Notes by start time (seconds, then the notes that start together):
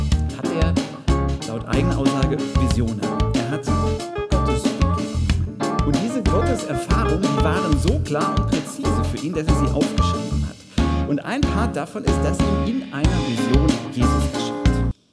0.12 D#2 D#3, kick, closed hi-hat
0.28 G#3 C#4, closed hi-hat
0.43 F3 G#3 C#4 F4 G#4 C#5, closed hi-hat
0.62 F2, kick
0.76 D#3, muted clean electric guitar stroke, snare, closed hi-hat
0.94 muted clean electric guitar stroke
1.08 C#2 F3 G#3 C#4 F4 G#4 C#5, kick, closed hi-hat
1.26 G#3 C#4, muted clean electric guitar stroke, snare
1.40 D#3, muted clean electric guitar stroke, closed hi-hat
1.58 muted clean electric guitar stroke, muted fingered electric bass stroke
1.72 A#1 F3 G#3 C#4 F4 G#4 C#5, kick, closed hi-hat
1.90 G#3 C#4, muted clean electric guitar stroke, closed hi-hat
2.04 G#3 C#4 F4 G#4 C#5, snare, closed hi-hat
2.22 D#3, kick
2.37 G#3 C#4, muted clean electric guitar stroke, snare, open hi-hat
2.55 E2 F4 G#4 C#5, kick
2.71 F1, kick, closed hi-hat
2.87 A3 D4, closed hi-hat
3.02 D#3 G3 A3 D4 D#4 A4 D5, closed hi-hat
3.19 A1 A4, kick
3.34 F4, muted clean electric guitar stroke, snare, closed hi-hat
3.51 G#4, muted clean electric guitar stroke
3.67 F1 D#3 G3 A3 D4 D#4 A4 D5, open hi-hat
3.83 A3 D4 A4, muted clean electric guitar stroke, snare
3.98 F4, muted clean electric guitar stroke, closed hi-hat
4.15 G#4, muted clean electric guitar stroke, muted fingered electric bass stroke
4.31 C2 D#3 G3 A3 D4 D#4 A4 D5, kick, closed hi-hat
4.48 A3 D4 A4, muted clean electric guitar stroke, closed hi-hat
4.64 A3 D4, muted clean electric guitar stroke, snare, closed hi-hat
4.80 F2 D#4 A4 D5, kick
4.96 A3 D4, muted clean electric guitar stroke, snare, open hi-hat
5.13 E1, muted clean electric guitar stroke
5.30 F1, kick, closed hi-hat
5.47 A3 D4
5.60 D#3 G3 A3 D4 D#4 F4 A4 D5, closed hi-hat
5.78 A1 A4, kick
5.91 F4, muted clean electric guitar stroke, snare, closed hi-hat
6.09 D#4, muted clean electric guitar stroke
6.25 F1 D#3 G3 A3 D4 D#4 A4 D5, kick, closed hi-hat
6.41 A3 D4 F4, muted clean electric guitar stroke
6.45 snare
6.56 D#4, muted clean electric guitar stroke, closed hi-hat
6.73 F4, muted clean electric guitar stroke, muted fingered electric bass stroke
6.89 C2 D#3 G3 A3 D4 D#4 A4 D5, kick, closed hi-hat
7.05 A3 D4 G#4, muted clean electric guitar stroke, closed hi-hat
7.22 A3 D4 D#4 A4 D5, snare, closed hi-hat
7.37 F2 A4, muted clean electric guitar stroke, kick
7.54 A3 D4 D#4 A4 D5, snare, open hi-hat
7.72 E1, muted clean electric guitar stroke, kick
7.88 F1, kick, closed hi-hat
8.05 A3 D4, closed hi-hat
8.19 D#3 G3 A3 D4 D#4 A4 D5, closed hi-hat
8.37 A1, kick
8.51 muted clean electric guitar stroke, snare, closed hi-hat
8.67 muted clean electric guitar stroke
8.83 F1 D#3 G3 A3 D4 D#4 A4 D5, closed hi-hat
9.01 A3 D4, muted clean electric guitar stroke, snare
9.17 muted clean electric guitar stroke, closed hi-hat
9.33 muted clean electric guitar stroke, muted fingered electric bass stroke
9.47 C2 D#3 G3 A3 D4 D#4 A4 D5, kick, closed hi-hat
9.66 A3 D4, muted clean electric guitar stroke, closed hi-hat
9.81 A3 D4, muted clean electric guitar stroke, snare, closed hi-hat
9.98 F2 D#4 A4 D5, kick
10.13 A3 D4, muted clean electric guitar stroke, open hi-hat
10.31 D2, muted clean electric guitar stroke
10.78 D#2 F3 G#3 C#4 F4 G#4 C#5, kick, snare, crash
11.43 D#2 F3 G#3 C#4 F4 G#4 C#5, kick, snare
12.06 D#2 F3 G#3 C#4 F4 G#4 C#5, kick, snare
12.39 D#2 G#3 C#4 F4 G#4 C#5, kick, snare, crash
13.04 A#1 A#2 D4 G#4 C5, kick, crash
13.23 G#3 C4
13.36 D3 G#3 C4, muted clean electric guitar stroke, closed hi-hat
13.53 C2 D4 G#4 C5, kick
13.68 A#2, muted clean electric guitar stroke, snare, closed hi-hat
13.85 muted clean electric guitar stroke
14.00 D2 D3 G#3 C4 D4 G#4 D5, open hi-hat
14.18 G#3 C4, muted clean electric guitar stroke, snare
14.33 A#2 D4 G#4 C5, closed hi-hat
14.65 A#1 D3 G#3 C4, kick, closed hi-hat
14.83 G#3 C4, muted clean electric guitar stroke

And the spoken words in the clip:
hat er laut eigener Aussage Visionen. Er hat Gottesbegegnungen. Und diese Gotteserfahrungen, die waren so klar und präzise für ihn, dass er sie aufgeschrieben hat. Und ein Part davon ist, dass ihm in einer Vision Jesus erscheint.